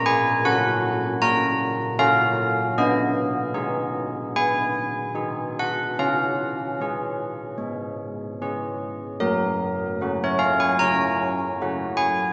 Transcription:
Already playing: A#3
0.06 G#5
0.45 C#4 F#4 F#5
1.22 A#3 A#5
1.99 C#4 F#4 F5
2.78 B3 D#5
3.54 D#4 G#4
4.36 B3 G#5
5.15 D#4 G#4
5.59 F#5
5.99 C#4 F5
6.81 C#4 G#4
7.58 G#3
8.42 C#4 G#4
9.20 F#3 A#4
10.01 C#4 F#4
10.24 C#5
10.39 F5
10.60 G#5
10.79 C#4 A#5
11.62 C#4 F#4
11.97 G#5

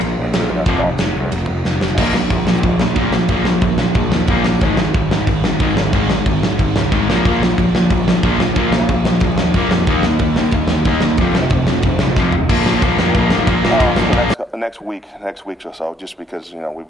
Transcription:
0.01 A#1, ride
0.19 A#1
0.33 A#1, snare, ride
0.50 A#1
0.66 F1 F2 C3 F3, kick, ride
0.84 F1
0.99 F1, snare, ride
1.16 C2
1.32 F1, ride
1.49 F1
1.65 F1, snare
1.81 F1, snare
1.98 A#1 A#2 F3 A#3, kick, crash
2.14 A#1 A#2 F3, snare
2.30 A#1 A#2 F3, kick, crash
2.47 A#2 F3, snare
2.63 A#1 A#2 F3, kick, crash
2.80 A#1 A#2 F3, snare
2.96 A#1 A#2 F3 A#3, kick, crash
3.13 A#1 A#2 F3, snare
3.28 A#1 A#2 F3 A#3, kick, crash
3.45 A#1 A#2 F3, snare
3.61 A#1 A#2 F3, kick, crash
3.78 A#2 F3, snare
3.95 A#1 A#2 F3, kick, crash
4.12 D#2 A#2 F3, snare
4.27 A#1 A#2 F3 A#3, kick, crash
4.45 A#1 A#2 F3, snare
4.61 G#1 G#2 D#3 G#3, kick, crash
4.77 G#1 G#2 D#3, snare
4.94 G#1 G#2 D#3, kick, crash
5.11 G#2 D#3, snare
5.27 G#1 G#2 D#3, kick, crash
5.44 G#1 G#2 D#3, snare
5.60 G#1 G#2 D#3 G#3, kick, crash
5.76 G#1 G#2 D#3, snare
5.93 G#1 G#2 D#3 G#3, kick, crash
6.10 G#1 G#2 D#3, snare
6.26 G#1 G#2 D#3, kick, crash
6.43 G#2 D#3, snare
6.59 G#1 G#2 D#3, kick, crash
6.76 C#2 G#2 D#3, snare
6.92 G#1 G#2 D#3 G#3, kick, crash
7.09 A#1 A#2 F3 A#3, snare
7.25 A#1 A#2 F3 A#3, kick, crash
7.41 A#1 A#2 F3, snare
7.58 A#1 A#2 F3, kick, crash
7.75 A#2 F3, snare
7.90 A#1 A#2 F3, kick, crash
8.07 A#1 A#2 F3, snare
8.23 A#1 A#2 F3 A#3, kick, crash
8.40 A#1 A#2 F3, snare
8.56 A#1 A#2 F3 A#3, kick, crash
8.73 A#1 A#2 F3, snare
8.89 A#1 A#2 F3, kick, crash
9.05 A#2 F3, snare
9.20 A#1 A#2 F3, kick, crash
9.38 D#2 A#2 F3, snare
9.54 A#1 A#2 F3, kick, crash
9.58 A#3
9.71 F2 A#2 F3, snare
9.87 D#2 D#3 A#3 D#4, kick, crash
10.03 D#2 D#3 A#3, snare
10.19 D#2 D#3 A#3, kick, crash
10.36 D#3 A#3, snare
10.51 D#2 D#3 A#3, kick, crash
10.68 D#2 D#3 A#3, snare
10.85 D#2 D#3 A#3 D#4, kick, crash
11.01 D#2 D#3 A#3, snare
11.17 F1 F2 C3 F3, kick, crash
11.35 F1 F2 C3, snare
11.50 F1 F2 C3, kick, crash
11.67 F2 C3, snare
11.82 F1 F2 C3, kick, crash
11.99 A#1, snare
12.03 F2 C3
12.16 F1 F2 C3 F3, kick, snare
12.32 F1 F2 C3, floor tom
12.49 A#1 A#2 F3 A#3, kick, crash
12.66 A#1 A#2 F3 A#3, snare
12.82 A#1 A#2 F3 A#3, kick, ride
12.99 F2 A#2 F3 A#3, snare
13.15 A#1 A#2 F3 A#3, kick, ride
13.30 G#1 A#2 F3 A#3, snare
13.47 A#1 A#2 F3 A#3, kick, ride
13.65 A#2 F3 A#3, snare
13.80 A#1 A#2 F3 A#3, kick, ride
13.96 G#1 A#2 F3 A#3, snare
14.13 A#1 A#2 F3 A#3, kick, ride
14.30 A#2 F3 A#3, snare

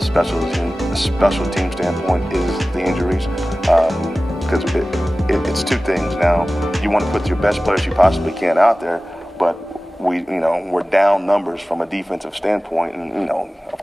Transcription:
Already playing: C#4 E4 G4 B4 E5 G5 C#6 E6
0.01 G3 B3 C#4 A4, kick, closed hi-hat
0.15 C#4, closed hi-hat, high conga, low conga
0.27 A1 C#4, closed hi-hat, open hi-hat
0.41 G3 B3 C#4 G4, closed hi-hat
0.51 G4 B4, kick, snare, clap, closed hi-hat
0.67 A4, snare, high conga
0.79 A1 G3 B3 C#4 A4 B4, cross-stick, closed hi-hat, open hi-hat
0.93 E4, kick, closed hi-hat
1.05 C#4, kick, closed hi-hat, high conga
1.18 A1 G3 B3 C#4 A4
1.31 A1 C#4, cross-stick, closed hi-hat, open hi-hat
1.45 E4, closed hi-hat, high conga
1.57 C#4, kick, snare, clap, closed hi-hat
1.71 C#4
1.83 E2 C#4, snare, open hi-hat, high conga
1.97 G4, closed hi-hat
2.08 G3 B3 C#4 G4 A4, kick, closed hi-hat
2.22 A4, high conga, low conga
2.34 A1 B4, snare, closed hi-hat, open hi-hat
2.41 snare, closed hi-hat
2.48 G3 B3 C#4 E4 A4, snare, closed hi-hat
2.54 snare, closed hi-hat
2.60 C#4, kick, snare, clap, closed hi-hat
2.74 A4, high conga
2.86 A1 G3 B3 C#4 A4, closed hi-hat, open hi-hat
3.00 E4, kick, closed hi-hat
3.12 C#4, kick, closed hi-hat, high conga
3.26 A1 C#4
3.38 A1 C#4, closed hi-hat, open hi-hat
3.52 G4, closed hi-hat, high conga
3.64 G4, kick, snare, clap, closed hi-hat
3.71 snare, closed hi-hat
3.78 A4, cross-stick, snare, closed hi-hat
3.84 snare, closed hi-hat
3.89 E2 G3 B3 C#4 A4 B4, closed hi-hat, open hi-hat, high conga
4.03 E4, closed hi-hat
4.15 F#3 C4 D4 A4 C5 F#5 D6, kick, closed hi-hat
4.29 C5, closed hi-hat, high conga, low conga
4.41 D2 D4, closed hi-hat, open hi-hat
4.55 F#3 C4 D4 F#4, closed hi-hat
4.67 D4, kick, snare, clap, closed hi-hat
4.81 D4, snare, high conga
4.93 D2 F#3 C4 D4 A4, cross-stick, snare, closed hi-hat, open hi-hat
5.07 A4, kick, snare, closed hi-hat
5.19 A4, kick, closed hi-hat, high conga
5.32 D2 F#3 C4 D4 A4 C5, snare, closed hi-hat
5.45 D2 D5, cross-stick, snare, open hi-hat
5.58 F#4, closed hi-hat, high conga
5.71 D4, kick, snare, clap, closed hi-hat
5.84 C5, snare
5.96 A1 D4, closed hi-hat, open hi-hat, high conga
6.02 F#5
6.10 F#4, closed hi-hat
6.22 F#3 C4 D4 A4, kick, closed hi-hat
6.36 D4, high conga, low conga
6.48 D2 D4, closed hi-hat, open hi-hat
6.62 F#3 C4 D4 A4, snare, closed hi-hat
6.74 A4, kick, snare, clap, closed hi-hat
6.88 C5, high conga
6.99 D2 F#3 C4 D4 A4 D5, closed hi-hat, open hi-hat
7.07 snare, closed hi-hat
7.14 F#4, kick, snare, closed hi-hat
7.20 snare, closed hi-hat
7.26 D4, kick, closed hi-hat, high conga
7.40 D2 C5
7.52 D1 C5, closed hi-hat, open hi-hat
7.65 A4, closed hi-hat, high conga
7.77 D5, kick, snare, clap, closed hi-hat
7.91 F#4, kick, cross-stick, snare
8.02 E2 E3 B3 D4 E4 G4, kick, crash, high conga
8.12 D5
8.46 G5

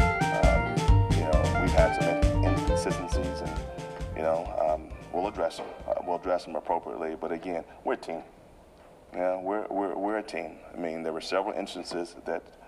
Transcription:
Already playing: F3 F4 A#4 F5
0.10 G4
0.20 D4 A#4 G5, snare
0.33 snare
0.42 A#1 F3 D5 F5, kick, snare
0.54 A#2 A#4
0.66 F4 G4
0.77 A4, snare
0.88 G1 G2 D4 A#4, kick
1.10 G1 G4, snare
1.22 A#4
1.32 F1 C5 D5, kick, snare
1.44 A#4, snare
1.54 D4 F5
1.66 D2 A#4, snare
1.77 D3 A4 G5, kick, snare
1.88 G4
2.00 A#3 D5, snare
2.22 G1 D3 D5, kick, snare
2.34 G1 A#4
2.45 D#3 G4 D5
2.56 A4, snare
2.67 F1 F3 A4 C5, kick
2.89 F1 F4 A4 D5, snare
3.01 A4
3.12 D2 C4 C5, kick, snare
3.23 A4, snare
3.35 A4
3.45 C2 A4 A#4, snare
3.56 C3 G4 C5, kick, snare
3.68 F4
3.78 D4 A4 C5, snare
3.89 F4, snare
4.00 F1 D#3 C5, kick, snare
4.12 F2 A4
4.22 D3 G4, snare
4.34 A4, snare
4.46 C2 C3 D#4 C5, kick
4.57 snare
4.67 C2 G4, snare
4.90 A1 G3 C5 D5, kick
5.01 A#4, snare
5.14 D#4 F5
5.23 G2 A#4, snare
5.35 G2 A4 G5, kick, snare
5.48 G4
5.57 C4 A#4, snare
5.69 snare
5.79 C2 D3 C5, kick, snare
5.92 F2 A4
6.03 C3 G4 D#5
6.13 A4, snare
6.25 A#1 A#2 F4 A#4 D5, kick
6.47 A#1 G4 A#4, snare
6.60 A#4
6.70 G1 F3 C5, kick, snare
6.82 A#4, snare
6.92 F4 C5
7.03 F2 A#4 D5, snare
7.14 A#2 A4, kick, snare
7.26 G4
7.37 D4 A#4, snare
7.60 A#1 F3, muted clean electric guitar stroke, kick, snare
7.71 A#2 A#4
7.82 F4 G4, snare
7.93 A4, snare

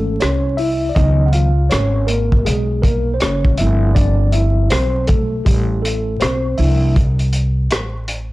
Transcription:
Already playing: G#1 E3 A3 C#4 A4
0.20 C2 C#4 C#5, cross-stick, closed hi-hat
0.57 E4 E5, open hi-hat
0.89 D5
0.95 C#2 D#3 F#3 B3 D#4 D#5, kick, closed hi-hat
1.26 F#5
1.32 F4 F5, closed hi-hat
1.70 G#1 C#4 C#5, cross-stick, closed hi-hat
2.07 A#3 A#4, closed hi-hat
2.32 kick
2.45 B1 G#3 G#4, closed hi-hat
2.82 A#3 A#4, kick, closed hi-hat
3.14 C5
3.20 F#1 C#4 C#5, cross-stick, closed hi-hat
3.45 kick
3.58 G1 F3 A3 C4 E4 E5, closed hi-hat
3.95 D4 D5, kick, closed hi-hat
4.32 E4 E5, closed hi-hat
4.70 B1 C4 C5, cross-stick, closed hi-hat
5.07 A3 A4, kick, closed hi-hat
5.45 A1 G3 G4, kick, closed hi-hat
5.82 A3 A4, closed hi-hat
6.20 B1 C4 C5, cross-stick, closed hi-hat
6.58 C2 F3 A#3 D4 E4 E5, open hi-hat
6.96 kick, closed hi-hat
7.19 closed hi-hat
7.33 closed hi-hat
7.71 A1, cross-stick, closed hi-hat
8.08 closed hi-hat

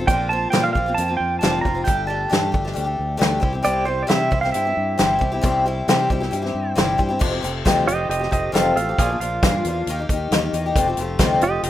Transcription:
0.00 F3 C4
0.07 A#1 A#2 D3 F3 A#3 C4 F4 G5, kick, closed hi-hat
0.29 F3 A#3 C4 F4 A5
0.50 A#2 D3 F3 A#3 C4 F4 G5, snare, closed hi-hat
0.64 F5
0.73 A#1 F3 A#3 C4 F5, kick
0.77 F4
0.86 F3 A#3 C4 F4
0.95 F2 F3 A5, closed hi-hat
0.99 A#3 C4 F4
1.08 F3 A#3 C4 F4
1.17 F2 G5
1.39 F1 A#2 D3 F3 A#3 F4 A5, closed hi-hat
1.43 C4, snare
1.61 F1 F3 A#5, kick
1.66 A#3 C4 F4
1.75 F3 A#3 C4 F4
1.84 G1 G3 A3 D4 G4 G5, kick, closed hi-hat
2.07 G3 A3 D4 G4 A5
2.30 G2 G3 A3 D4 G4, snare, closed hi-hat
2.52 G1 G3 A3 D4 G4, kick
2.65 A3 D4 G4, snare
2.73 D2 G3 A3 D4 G4, closed hi-hat
2.84 A3 D4 G4
2.99 D2
3.17 D2 G3 A3 D4 G4, closed hi-hat
3.22 snare
3.40 C2 G3 C4 E4 G4, kick
3.53 C4 E4 G4
3.63 C2 C3 G3 C4 E4 G4 D5, closed hi-hat
3.85 G3 C4 E4 G4 C5
4.03 D5
4.07 C3 G3 C4 E4 G4 E5, snare, closed hi-hat
4.31 C2 G3 C4 E4 G4, kick
4.41 C4 E4 G4 F5, snare
4.52 G2 G3 C4 E4 G4 E5, closed hi-hat
4.65 C4 E4 G4
4.77 G2
4.98 G1 C3 G3 C4 E4 G4, snare, closed hi-hat
5.19 C2 G3 C4 E4 G4, kick
5.32 C4 E4 G4
5.41 C2 C3 G3 C4 E4 G4, kick, closed hi-hat
5.66 G3 C4 E4 G4
5.88 C3 G3 C4 E4 G4, snare, closed hi-hat
6.10 C2 G3 C4 E4 G4, kick
6.20 C4 E4 G4, snare
6.31 G2 G3 C4 E4 G4, closed hi-hat
6.42 C4 E4 G4, snare
6.55 G2
6.75 G1 C3 G3 C4 E4 G4, snare, closed hi-hat
6.98 G2 G3 C4 E4 G4, kick
7.09 C4 E4 G4
7.19 F1 F2 C3 F3 A3 C4 G4, kick, crash
7.30 F3 A3 C4 G4
7.41 F1 F3 A3 C4 G4, closed hi-hat
7.65 D2 F2 C3 F3 A3 C4 G4, kick, snare, closed hi-hat
7.87 F1 C4 G4 D#5, closed hi-hat
8.09 F1 G4 D#5, closed hi-hat
8.19 F3 A3 C4 G4, snare
8.31 F1 F3 A3 C4 G4 D#5, kick, closed hi-hat
8.52 F1 F2 C3 F3 A3 C4 G4 A4 F5, snare, closed hi-hat
8.75 A1 F3 A3 C4 G4 A4 F5, closed hi-hat
8.89 F3 A3 C4 G4
8.98 A#1 A#2 F3 A#3 D4 F4 G#4 F5, kick, closed hi-hat
9.10 A#3 D4 F4
9.20 A#1 F3 A#3 D4 F4 F5, closed hi-hat
9.43 G2 A#2 F3 A#3 D4 F4, kick, snare, closed hi-hat
9.65 E2 F3 A#3 D4, closed hi-hat
9.69 F4
9.87 D#2 D#3 A#3 D#4, closed hi-hat
9.91 G4
9.99 A#3 D#4 G4
10.09 D#2 D#3 A#3 D#4 G4, kick, closed hi-hat
10.31 D#2 D#3 A#3 D#4 G4, snare, closed hi-hat
10.53 E2 D#3 A#3 D#4 G4, closed hi-hat
10.66 A#3 D#4 G4
10.76 F1 F2 C3 F3 A3 C4 G4, kick, closed hi-hat
10.88 F3 A3 C4 G4
10.97 F1 F3 A3, closed hi-hat
11.01 C4 G4
11.19 D2 F2 C3 F3 A3 C4 G4, kick, snare, closed hi-hat
11.41 F1 F3 C4 G4 D#5, closed hi-hat
11.63 F1 G4 D#5, closed hi-hat

